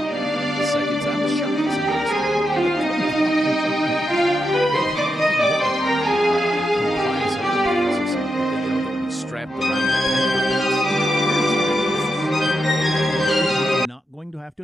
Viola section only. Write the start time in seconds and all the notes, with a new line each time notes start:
0.10 G3 B3
0.33 G3 B3
0.55 G3 B3
0.78 G3 B3
1.00 G3 B3
1.22 G3 B3
1.44 G3 C4
1.67 G3 C4
1.89 G3 C4
2.11 G3 C4
2.33 G3 C4
2.55 G3 C4
2.78 G3 C4
3.00 G3 C4
3.21 G3 C4
3.44 G3 C4
3.65 G3 C4
3.88 G3 C4
4.09 F3 D4
4.75 D#3 D#4
5.41 G3 C4
6.07 F3 C4
6.29 D4
6.52 D4
6.74 D#3 C4
7.42 D3 B3
8.11 D#3 C4
9.50 G3 D#4
10.85 F4
12.19 G3 D#4